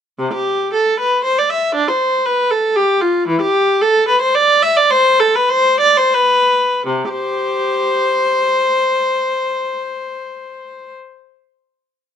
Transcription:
0, 0, Header, 1, 2, 480
1, 0, Start_track
1, 0, Key_signature, 0, "major"
1, 0, Tempo, 554529
1, 172, Time_signature, 3, 2, 24, 8
1, 644, Tempo, 511509
1, 3524, Tempo, 559180
1, 4964, Tempo, 638298
1, 5444, Tempo, 711744
1, 9505, End_track
2, 0, Start_track
2, 0, Title_t, "Viola"
2, 0, Program_c, 0, 41
2, 166, Note_on_c, 0, 48, 78
2, 290, Note_off_c, 0, 48, 0
2, 290, Note_on_c, 0, 67, 76
2, 634, Note_off_c, 0, 67, 0
2, 634, Note_on_c, 0, 69, 70
2, 873, Note_off_c, 0, 69, 0
2, 883, Note_on_c, 0, 71, 73
2, 1111, Note_on_c, 0, 72, 81
2, 1114, Note_off_c, 0, 71, 0
2, 1231, Note_off_c, 0, 72, 0
2, 1245, Note_on_c, 0, 74, 68
2, 1354, Note_on_c, 0, 76, 78
2, 1360, Note_off_c, 0, 74, 0
2, 1587, Note_on_c, 0, 62, 88
2, 1592, Note_off_c, 0, 76, 0
2, 1707, Note_off_c, 0, 62, 0
2, 1711, Note_on_c, 0, 72, 79
2, 2068, Note_on_c, 0, 71, 82
2, 2071, Note_off_c, 0, 72, 0
2, 2299, Note_on_c, 0, 69, 75
2, 2306, Note_off_c, 0, 71, 0
2, 2536, Note_on_c, 0, 67, 85
2, 2537, Note_off_c, 0, 69, 0
2, 2772, Note_on_c, 0, 65, 74
2, 2776, Note_off_c, 0, 67, 0
2, 3022, Note_on_c, 0, 52, 83
2, 3024, Note_off_c, 0, 65, 0
2, 3148, Note_on_c, 0, 67, 92
2, 3149, Note_off_c, 0, 52, 0
2, 3513, Note_off_c, 0, 67, 0
2, 3526, Note_on_c, 0, 69, 92
2, 3751, Note_off_c, 0, 69, 0
2, 3755, Note_on_c, 0, 71, 90
2, 3866, Note_off_c, 0, 71, 0
2, 3868, Note_on_c, 0, 72, 87
2, 3981, Note_off_c, 0, 72, 0
2, 3984, Note_on_c, 0, 74, 102
2, 4221, Note_off_c, 0, 74, 0
2, 4222, Note_on_c, 0, 76, 95
2, 4342, Note_off_c, 0, 76, 0
2, 4344, Note_on_c, 0, 74, 95
2, 4463, Note_on_c, 0, 72, 100
2, 4465, Note_off_c, 0, 74, 0
2, 4710, Note_off_c, 0, 72, 0
2, 4711, Note_on_c, 0, 69, 89
2, 4836, Note_off_c, 0, 69, 0
2, 4848, Note_on_c, 0, 71, 86
2, 4967, Note_on_c, 0, 72, 102
2, 4969, Note_off_c, 0, 71, 0
2, 5197, Note_off_c, 0, 72, 0
2, 5199, Note_on_c, 0, 74, 95
2, 5316, Note_off_c, 0, 74, 0
2, 5324, Note_on_c, 0, 72, 93
2, 5446, Note_off_c, 0, 72, 0
2, 5451, Note_on_c, 0, 71, 93
2, 5936, Note_off_c, 0, 71, 0
2, 5941, Note_on_c, 0, 48, 73
2, 6089, Note_off_c, 0, 48, 0
2, 6094, Note_on_c, 0, 67, 67
2, 6094, Note_on_c, 0, 72, 84
2, 7022, Note_off_c, 0, 67, 0
2, 8672, Note_off_c, 0, 72, 0
2, 9505, End_track
0, 0, End_of_file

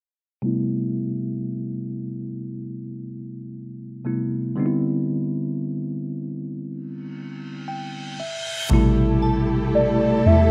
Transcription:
0, 0, Header, 1, 7, 480
1, 0, Start_track
1, 0, Key_signature, 0, "minor"
1, 0, Tempo, 1034483
1, 200, Time_signature, 4, 2, 24, 8
1, 4876, End_track
2, 0, Start_track
2, 0, Title_t, "Synth bell"
2, 0, Program_c, 0, 98
2, 4279, Note_on_c, 0, 81, 54
2, 4876, Note_off_c, 0, 81, 0
2, 4876, End_track
3, 0, Start_track
3, 0, Title_t, "Soft synth lead"
3, 0, Program_c, 1, 80
3, 4523, Note_on_c, 1, 74, 102
3, 4761, Note_on_c, 1, 76, 103
3, 4768, Note_off_c, 1, 74, 0
3, 4876, Note_off_c, 1, 76, 0
3, 4876, End_track
4, 0, Start_track
4, 0, Title_t, "String section"
4, 0, Program_c, 2, 48
4, 4040, Note_on_c, 2, 57, 70
4, 4040, Note_on_c, 2, 64, 69
4, 4040, Note_on_c, 2, 69, 82
4, 4041, Note_on_c, 2, 67, 68
4, 4876, Note_off_c, 2, 57, 0
4, 4876, Note_off_c, 2, 64, 0
4, 4876, Note_off_c, 2, 67, 0
4, 4876, Note_off_c, 2, 69, 0
4, 4876, End_track
5, 0, Start_track
5, 0, Title_t, "Tine electric piano"
5, 0, Program_c, 3, 4
5, 195, Note_on_c, 3, 48, 70
5, 199, Note_on_c, 3, 55, 64
5, 204, Note_on_c, 3, 57, 59
5, 209, Note_on_c, 3, 59, 65
5, 213, Note_on_c, 3, 64, 78
5, 279, Control_c, 3, 64, 127
5, 1859, Note_off_c, 3, 48, 0
5, 1861, Note_off_c, 3, 55, 0
5, 1863, Note_off_c, 3, 57, 0
5, 1866, Note_off_c, 3, 59, 0
5, 1868, Note_off_c, 3, 64, 0
5, 1878, Note_on_c, 3, 48, 54
5, 1881, Note_on_c, 3, 55, 48
5, 1883, Note_on_c, 3, 57, 46
5, 1885, Note_on_c, 3, 59, 49
5, 1887, Note_on_c, 3, 64, 59
5, 2113, Note_off_c, 3, 55, 0
5, 2114, Note_on_c, 3, 50, 72
5, 2117, Note_off_c, 3, 59, 0
5, 2119, Note_off_c, 3, 48, 0
5, 2119, Note_on_c, 3, 55, 64
5, 2121, Note_off_c, 3, 57, 0
5, 2123, Note_off_c, 3, 64, 0
5, 2123, Note_on_c, 3, 59, 62
5, 2125, Control_c, 3, 64, 0
5, 2128, Note_on_c, 3, 60, 63
5, 2132, Note_on_c, 3, 63, 62
5, 2159, Note_off_c, 3, 63, 0
5, 2162, Note_on_c, 3, 64, 77
5, 2194, Control_c, 3, 64, 127
5, 3563, Note_on_c, 3, 79, 67
5, 3778, Note_off_c, 3, 50, 0
5, 3781, Note_off_c, 3, 55, 0
5, 3783, Note_off_c, 3, 59, 0
5, 3785, Note_off_c, 3, 60, 0
5, 3785, Note_off_c, 3, 79, 0
5, 3802, Note_off_c, 3, 64, 0
5, 3803, Note_on_c, 3, 76, 66
5, 3807, Control_c, 3, 64, 0
5, 3879, Control_c, 3, 64, 127
5, 4025, Note_off_c, 3, 76, 0
5, 4034, Note_on_c, 3, 48, 82
5, 4039, Note_on_c, 3, 55, 77
5, 4043, Note_on_c, 3, 57, 72
5, 4046, Control_c, 3, 64, 0
5, 4048, Note_on_c, 3, 47, 75
5, 4052, Note_on_c, 3, 64, 91
5, 4116, Control_c, 3, 64, 127
5, 4876, Note_off_c, 3, 47, 0
5, 4876, Note_off_c, 3, 48, 0
5, 4876, Note_off_c, 3, 55, 0
5, 4876, Note_off_c, 3, 57, 0
5, 4876, Note_off_c, 3, 64, 0
5, 4876, End_track
6, 0, Start_track
6, 0, Title_t, "808-style bass"
6, 0, Program_c, 4, 38
6, 4041, Note_on_c, 4, 33, 109
6, 4742, Note_off_c, 4, 33, 0
6, 4761, Note_on_c, 4, 40, 99
6, 4876, Note_off_c, 4, 40, 0
6, 4876, End_track
7, 0, Start_track
7, 0, Title_t, "Reverse cymbal"
7, 0, Program_c, 5, 119
7, 3079, Note_on_c, 5, 60, 73
7, 4039, Note_off_c, 5, 60, 0
7, 4876, End_track
0, 0, End_of_file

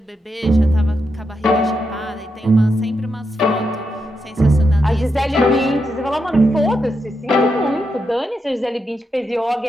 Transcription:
0, 0, Header, 1, 6, 480
1, 0, Start_track
1, 0, Key_signature, 2, "major"
1, 0, Tempo, 1003344
1, 218, Time_signature, 4, 2, 24, 8
1, 1172, Tempo, 974026
1, 3572, Tempo, 938967
1, 3982, End_track
2, 0, Start_track
2, 0, Title_t, "Violin section"
2, 0, Program_c, 0, 48
2, 699, Note_on_c, 0, 74, 27
2, 1057, Note_off_c, 0, 74, 0
2, 1647, Note_on_c, 0, 74, 30
2, 2015, Note_off_c, 0, 74, 0
2, 2612, Note_on_c, 0, 76, 28
2, 2978, Note_off_c, 0, 76, 0
2, 3573, Note_on_c, 0, 76, 36
2, 3937, Note_off_c, 0, 76, 0
2, 3982, End_track
3, 0, Start_track
3, 0, Title_t, "Violin section"
3, 0, Program_c, 1, 48
3, 698, Note_on_c, 1, 66, 26
3, 1057, Note_off_c, 1, 66, 0
3, 1651, Note_on_c, 1, 66, 30
3, 2016, Note_off_c, 1, 66, 0
3, 2622, Note_on_c, 1, 67, 32
3, 2983, Note_off_c, 1, 67, 0
3, 3566, Note_on_c, 1, 67, 33
3, 3933, Note_off_c, 1, 67, 0
3, 3982, End_track
4, 0, Start_track
4, 0, Title_t, "Viola section"
4, 0, Program_c, 2, 48
4, 702, Note_on_c, 2, 57, 28
4, 1059, Note_off_c, 2, 57, 0
4, 1661, Note_on_c, 2, 57, 29
4, 2022, Note_off_c, 2, 57, 0
4, 2619, Note_on_c, 2, 59, 32
4, 2982, Note_off_c, 2, 59, 0
4, 3574, Note_on_c, 2, 59, 29
4, 3937, Note_off_c, 2, 59, 0
4, 3982, End_track
5, 0, Start_track
5, 0, Title_t, "Cello section"
5, 0, Program_c, 3, 48
5, 215, Note_on_c, 3, 38, 33
5, 610, Note_off_c, 3, 38, 0
5, 1170, Note_on_c, 3, 45, 35
5, 1562, Note_off_c, 3, 45, 0
5, 2133, Note_on_c, 3, 38, 33
5, 2523, Note_off_c, 3, 38, 0
5, 3092, Note_on_c, 3, 38, 40
5, 3481, Note_off_c, 3, 38, 0
5, 3982, End_track
6, 0, Start_track
6, 0, Title_t, "Double bass section"
6, 0, Program_c, 4, 48
6, 217, Note_on_c, 4, 38, 29
6, 612, Note_off_c, 4, 38, 0
6, 2129, Note_on_c, 4, 38, 37
6, 2521, Note_off_c, 4, 38, 0
6, 3982, End_track
0, 0, End_of_file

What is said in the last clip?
bebê, já estava com a barriga chapada, e tem uma, sempre umas fotos sensacionalistas. A Gisele de... Bint, você fala, mano, foda-se, sinto muito, dane-se a Gisele Bint que fez yoga e